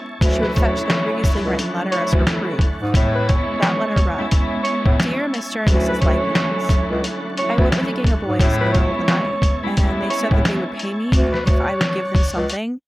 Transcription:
0.00 0.19 E4 medium
0.00 2.90 C#5 medium
0.00 0.19 G#5 medium
0.00 2.90 A5 medium
0.21 0.49 D2 loud
0.21 2.91 D3 medium
0.21 1.81 F#3 loud
0.21 1.81 A3 medium
0.21 1.81 C#4 medium
0.21 1.81 E4 loud
0.21 2.91 F#5 medium
0.21 kick loud
0.21 closed hi-hat loud
0.41 0.54 B4 medium
0.41 snare soft
0.55 0.73 D2 medium
0.55 1.53 C#5 medium
0.55 kick medium
0.55 closed hi-hat medium
0.90 snare loud
0.90 closed hi-hat medium
1.24 kick loud
1.24 open hi-hat medium
1.45 1.56 C#2 medium
1.59 closed hi-hat loud
1.91 2.72 F#3 medium
1.91 2.72 A3 medium
1.91 2.72 C#4 medium
1.91 2.72 E4 loud
1.91 2.10 C#5 medium
1.91 closed hi-hat medium
2.13 2.24 D2 loud
2.13 kick loud
2.27 snare loud
2.27 closed hi-hat medium
2.59 kick medium
2.59 closed hi-hat medium
2.82 2.92 G#2 medium
2.93 3.38 A2 loud
2.93 4.05 G#3 loud
2.93 4.05 B3 medium
2.93 4.05 C#4 medium
2.93 4.06 E4 loud
2.93 5.64 E4 medium
2.93 8.36 C#5 medium
2.93 5.64 G#5 medium
2.93 12.57 A5 medium
2.93 kick loud
2.93 closed hi-hat loud
3.15 3.27 B4 medium
3.29 4.27 C#5 medium
3.29 kick loud
3.29 closed hi-hat medium
3.62 snare loud
3.62 closed hi-hat medium
3.96 kick loud
3.96 closed hi-hat medium
4.17 4.30 G#3 medium
4.17 4.31 B3 medium
4.17 4.31 C#4 medium
4.17 4.31 E4 loud
4.31 5.42 G#3 loud
4.31 5.43 B3 loud
4.31 5.43 C#4 loud
4.31 5.43 E4 loud
4.31 kick loud
4.31 closed hi-hat loud
4.63 4.83 C#5 medium
4.63 closed hi-hat medium
4.86 4.96 A2 medium
4.86 kick loud
5.00 snare loud
5.00 closed hi-hat medium
5.34 closed hi-hat medium
5.66 5.94 D2 loud
5.66 8.37 D3 medium
5.66 7.26 F#3 loud
5.66 7.27 A3 medium
5.66 7.27 C#4 medium
5.66 7.27 E4 loud
5.66 8.37 F#5 medium
5.66 kick loud
5.66 closed hi-hat loud
5.89 6.00 B4 medium
6.01 6.19 D2 medium
6.01 6.99 C#5 medium
6.01 kick medium
6.01 closed hi-hat medium
6.35 snare loud
6.35 closed hi-hat medium
6.69 kick medium
6.69 closed hi-hat medium
6.91 7.01 C#2 medium
7.04 closed hi-hat loud
7.37 8.18 F#3 medium
7.37 8.18 A3 medium
7.37 8.18 C#4 medium
7.37 8.18 E4 loud
7.37 7.57 C#5 medium
7.37 closed hi-hat medium
7.58 7.69 D2 loud
7.58 kick loud
7.72 snare loud
7.72 closed hi-hat medium
8.04 kick medium
8.04 closed hi-hat medium
8.27 8.37 G#2 medium
8.39 8.84 A2 loud
8.39 9.51 G#3 loud
8.39 9.51 B3 medium
8.39 9.51 C#4 medium
8.39 9.51 E4 loud
8.39 11.10 E4 medium
8.39 12.57 C#5 medium
8.39 11.10 G#5 medium
8.39 kick loud
8.39 closed hi-hat loud
8.61 8.72 B4 medium
8.72 9.71 C#5 medium
8.72 kick medium
8.72 closed hi-hat medium
9.08 snare loud
9.08 closed hi-hat medium
9.42 kick loud
9.42 closed hi-hat medium
9.63 9.76 G#3 medium
9.63 9.76 B3 medium
9.63 9.76 C#4 medium
9.63 9.77 E4 loud
9.77 10.88 G#3 loud
9.77 10.88 B3 loud
9.77 10.88 C#4 loud
9.77 10.88 E4 loud
9.77 kick loud
9.77 closed hi-hat loud
10.10 10.29 C#5 medium
10.10 closed hi-hat medium
10.31 10.42 A2 medium
10.31 kick loud
10.45 snare loud
10.45 closed hi-hat medium
10.79 closed hi-hat medium
11.12 11.40 D2 loud
11.12 12.57 D4 medium
11.12 12.57 F#5 medium
11.12 kick loud
11.12 closed hi-hat loud
11.32 11.45 B4 medium
11.32 snare soft
11.46 11.64 D2 medium
11.46 12.44 C#5 medium
11.46 kick loud
11.46 closed hi-hat medium
11.81 snare loud
11.81 closed hi-hat medium
12.15 kick loud
12.15 open hi-hat medium
12.36 12.46 C#2 loud
12.50 closed hi-hat loud

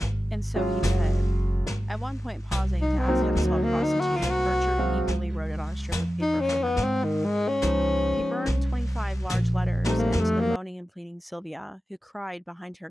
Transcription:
0.00 0.81 G#1 medium
0.55 0.81 F#3 medium
0.55 0.81 G#3 medium
0.55 0.81 C#4 soft
0.55 0.81 F4 medium
0.83 1.65 F#1 medium
0.83 snare medium
0.83 hi-hat pedal soft
1.67 2.50 G#1 medium
1.67 brush sweep soft
1.67 snare soft
2.51 3.34 C2 medium
2.51 snare soft
2.51 hi-hat pedal soft
2.81 3.00 D#4 medium
2.98 3.24 C4 medium
3.08 3.34 F#3 medium
3.08 3.34 A#3 medium
3.08 3.34 C4 medium
3.08 3.34 D#4 medium
3.23 3.46 G#3 medium
3.35 4.19 D2 medium
3.35 brush sweep soft
3.35 snare soft
3.44 3.65 F#3 medium
3.64 3.85 A#3 medium
3.83 4.02 D#4 medium
4.00 4.17 F#4 medium
4.16 4.32 F4 medium
4.21 5.04 C2 medium
4.21 snare soft
4.21 hi-hat pedal soft
4.30 5.12 F#4 medium
4.78 5.04 F#3 medium
4.78 5.04 G#3 medium
4.78 5.05 C4 soft
4.78 5.05 F5 medium
5.07 5.90 C#2 medium
5.07 brush sweep soft
5.07 snare soft
5.92 6.74 F2 medium
5.92 snare soft
5.92 hi-hat pedal medium
6.21 6.42 D#4 medium
6.41 6.64 C#4 medium
6.49 snare soft
6.63 6.85 B3 medium
6.77 7.59 G#2 medium
6.77 brush sweep soft
6.77 snare soft
6.84 7.06 C4 medium
7.04 7.26 D#3 medium
7.25 7.50 G#3 medium
7.48 8.74 C#4 medium
7.62 8.14 C#2 medium
7.62 8.46 F3 soft
7.62 8.46 G#3 soft
7.62 8.46 D#4 medium
7.62 8.46 C5 soft
7.62 snare soft
7.62 hi-hat pedal soft
8.19 muted upright bass stroke soft
8.46 9.28 C2 medium
8.46 brush sweep soft
8.46 snare soft
9.30 10.11 A#1 medium
9.30 snare soft
9.30 hi-hat pedal soft
9.85 10.56 G3 medium
9.85 10.56 A3 medium
9.85 10.56 C4 soft
9.85 10.56 D#4 medium
9.85 snare soft
9.99 10.22 A#3 medium
10.12 10.56 F2 medium
10.12 brush sweep soft
10.12 snare soft
10.20 10.42 A3 medium
10.40 10.56 A#3 medium

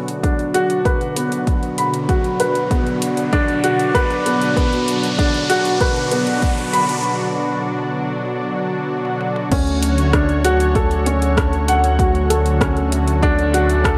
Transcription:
0.00 7.04 D2 medium
0.00 9.47 B2 medium
0.00 9.47 D3 medium
0.00 9.48 F#3 medium
0.00 9.47 D4 medium
0.00 9.48 F#4 medium
0.00 riser medium
0.08 closed hi-hat soft
0.23 0.53 D4 medium
0.23 kick loud
0.23 closed hi-hat soft
0.39 closed hi-hat soft
0.54 0.84 F#4 medium
0.54 closed hi-hat medium
0.70 closed hi-hat soft
0.85 1.03 B4 medium
0.85 kick loud
0.85 closed hi-hat soft
1.01 closed hi-hat soft
1.16 1.46 B3 medium
1.16 closed hi-hat medium
1.32 closed hi-hat soft
1.47 kick loud
1.47 closed hi-hat soft
1.63 closed hi-hat soft
1.78 2.08 B5 medium
1.78 closed hi-hat medium
1.94 closed hi-hat soft
2.09 2.27 F#4 medium
2.09 kick medium
2.09 closed hi-hat soft
2.24 closed hi-hat soft
2.40 2.70 B4 medium
2.40 closed hi-hat medium
2.55 closed hi-hat soft
2.71 3.00 B3 medium
2.71 kick loud
2.71 closed hi-hat soft
2.87 closed hi-hat soft
3.02 closed hi-hat medium
3.17 closed hi-hat soft
3.33 3.51 D4 loud
3.33 kick medium
3.33 closed hi-hat soft
3.48 closed hi-hat soft
3.64 3.93 F#4 loud
3.64 closed hi-hat medium
3.79 closed hi-hat soft
3.95 4.12 B4 loud
3.95 kick medium
3.95 closed hi-hat soft
4.10 closed hi-hat soft
4.26 4.43 B3 medium
4.26 closed hi-hat medium
4.42 closed hi-hat soft
4.57 4.74 B3 medium
4.57 kick loud
4.57 closed hi-hat soft
4.73 closed hi-hat soft
4.88 closed hi-hat medium
5.03 closed hi-hat soft
5.19 5.48 D4 medium
5.19 kick loud
5.19 closed hi-hat soft
5.34 closed hi-hat soft
5.50 5.79 F#4 loud
5.50 closed hi-hat medium
5.65 closed hi-hat soft
5.80 5.98 B4 medium
5.80 kick loud
5.80 closed hi-hat soft
5.96 closed hi-hat soft
6.11 6.41 B3 medium
6.11 closed hi-hat medium
6.27 closed hi-hat soft
6.42 kick loud
6.42 closed hi-hat soft
6.58 closed hi-hat soft
6.73 7.03 B5 medium
6.73 closed hi-hat medium
6.89 closed hi-hat soft
9.05 high tom medium
9.21 mid tom medium
9.36 mid tom medium
9.52 13.98 D2 medium
9.52 13.98 D3 medium
9.52 13.98 F#3 medium
9.52 13.98 A3 medium
9.52 9.69 C#4 medium
9.52 13.98 F#4 medium
9.52 13.98 C#5 medium
9.52 kick loud
9.52 closed hi-hat soft
9.52 crash loud
9.67 closed hi-hat soft
9.82 closed hi-hat medium
9.98 closed hi-hat soft
10.13 10.43 D4 medium
10.13 kick loud
10.13 cross-stick medium
10.13 closed hi-hat soft
10.29 closed hi-hat soft
10.44 10.74 F#4 loud
10.44 closed hi-hat medium
10.60 closed hi-hat soft
10.75 10.93 A4 medium
10.75 kick loud
10.75 closed hi-hat soft
10.91 closed hi-hat soft
11.06 11.36 C#4 medium
11.06 closed hi-hat medium
11.22 closed hi-hat soft
11.37 kick loud
11.37 cross-stick loud
11.37 closed hi-hat soft
11.53 closed hi-hat soft
11.68 11.98 F#5 medium
11.68 closed hi-hat medium
11.84 closed hi-hat soft
11.99 12.17 F#4 medium
11.99 kick loud
11.99 closed hi-hat soft
12.15 closed hi-hat soft
12.30 12.59 A4 medium
12.30 closed hi-hat medium
12.46 closed hi-hat soft
12.61 12.90 C#4 medium
12.61 kick loud
12.61 cross-stick loud
12.61 closed hi-hat soft
12.77 closed hi-hat soft
12.92 closed hi-hat medium
13.08 closed hi-hat soft
13.23 13.40 D4 loud
13.23 kick loud
13.23 closed hi-hat soft
13.39 closed hi-hat soft
13.54 13.83 F#4 medium
13.54 closed hi-hat medium
13.70 closed hi-hat soft
13.84 13.98 A4 loud
13.84 kick loud
13.84 cross-stick medium
13.84 closed hi-hat soft

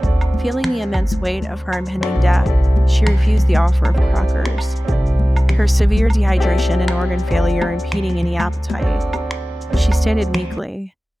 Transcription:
0.00 2.03 D2 medium
0.00 2.01 C4 medium
0.00 0.02 D4 medium
0.00 1.51 D4 medium
0.00 0.04 F#4 medium
0.00 1.52 F#4 medium
0.00 0.05 A4 medium
0.00 0.07 D5 loud
0.00 kick loud
0.00 cabasa medium
0.05 1.53 A4 medium
0.05 1.54 D5 medium
0.21 cabasa soft
0.21 low woodblock medium
0.34 high conga medium
0.51 cabasa medium
0.64 finger snap medium
0.64 low conga medium
0.64 cabasa medium
0.82 cabasa soft
0.94 kick loud
0.94 low woodblock medium
1.12 high conga medium
1.12 cabasa medium
1.25 cabasa medium
1.42 high conga medium
1.42 cabasa soft
1.73 cabasa medium
1.73 low woodblock medium
1.86 cabasa medium
2.01 2.17 F#2 medium
2.01 2.41 C4 medium
2.01 2.42 D4 medium
2.01 2.43 F#4 medium
2.01 2.43 A4 medium
2.01 2.44 D5 medium
2.01 finger snap medium
2.01 cabasa soft
2.15 2.41 C2 medium
2.33 cabasa medium
2.42 4.85 C2 medium
2.42 3.93 C4 medium
2.42 3.94 E4 medium
2.42 3.94 G4 medium
2.42 kick loud
2.42 cabasa medium
2.48 3.95 A4 medium
2.48 3.96 D5 medium
2.64 cabasa soft
2.76 high bongo soft
2.76 high conga medium
2.94 cabasa medium
3.06 finger snap medium
3.06 low conga medium
3.06 cabasa medium
3.06 low woodblock medium
3.24 cabasa soft
3.37 high bongo medium
3.37 low conga medium
3.54 high conga medium
3.54 cabasa medium
3.68 cabasa medium
3.85 high bongo soft
3.85 high conga medium
3.85 cabasa soft
3.85 low woodblock medium
3.94 4.83 C4 medium
3.94 4.85 E4 medium
3.94 4.86 G4 medium
3.94 kick medium
4.00 4.87 A4 medium
4.00 4.87 D5 medium
4.16 cabasa medium
4.28 cabasa medium
4.46 finger snap medium
4.46 high bongo medium
4.46 cabasa soft
4.58 low woodblock medium
4.76 cabasa medium
4.85 7.27 C2 medium
4.85 6.35 C4 medium
4.85 6.36 E4 medium
4.85 6.37 G4 medium
4.85 kick loud
4.85 high bongo soft
4.85 cabasa soft
4.90 6.38 A4 medium
4.90 6.39 D5 medium
5.06 cabasa soft
5.19 high conga medium
5.36 cabasa medium
5.36 low woodblock medium
5.49 finger snap medium
5.49 high bongo medium
5.49 low conga medium
5.49 cabasa soft
5.67 cabasa soft
5.79 kick medium
5.97 high bongo soft
5.97 high conga medium
5.97 cabasa medium
6.10 cabasa soft
6.10 low woodblock medium
6.28 high conga medium
6.28 cabasa soft
6.37 7.26 C4 medium
6.37 7.27 E4 medium
6.37 7.28 G4 medium
6.42 7.29 A4 medium
6.42 7.30 D5 loud
6.58 high bongo medium
6.58 cabasa medium
6.71 cabasa soft
6.88 finger snap medium
6.88 cabasa soft
6.88 low woodblock medium
7.01 high bongo medium
7.19 cabasa medium
7.28 9.70 D2 medium
7.28 8.78 C4 medium
7.28 8.79 D4 medium
7.28 8.80 F#4 medium
7.28 kick loud
7.28 cabasa soft
7.33 8.80 A4 medium
7.33 8.81 D5 medium
7.49 cabasa soft
7.62 high bongo medium
7.62 high conga medium
7.62 low woodblock medium
7.79 cabasa medium
7.92 finger snap medium
7.92 low conga medium
7.92 cabasa medium
8.10 high bongo medium
8.10 cabasa soft
8.23 low conga medium
8.40 high conga medium
8.40 cabasa medium
8.40 low woodblock medium
8.53 cabasa soft
8.70 high bongo medium
8.70 high conga medium
8.70 cabasa soft
8.79 9.69 C4 medium
8.79 9.70 D4 medium
8.79 9.70 F#4 medium
8.79 kick medium
8.84 9.71 A4 medium
8.84 9.72 D5 loud
9.01 cabasa medium
9.13 high bongo medium
9.13 cabasa soft
9.13 low woodblock medium
9.31 finger snap medium
9.31 cabasa soft
9.61 cabasa medium
9.70 10.58 D2 loud
9.70 10.58 C4 medium
9.70 10.58 D4 medium
9.70 10.58 F#4 medium
9.70 kick loud
9.70 high bongo medium
9.70 cabasa medium
9.75 10.58 A4 medium
9.75 10.58 D5 medium
9.92 cabasa soft
9.92 low woodblock medium
10.05 high conga medium
10.21 high bongo soft
10.21 cabasa medium
10.34 finger snap medium
10.34 low conga medium
10.34 cabasa medium
10.51 high conga medium
10.51 cabasa soft

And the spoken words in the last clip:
Feeling the immense weight of her impending death, she refused the offer of crackers, her severe dehydration and organ failure impeding any appetite. She stated meekly,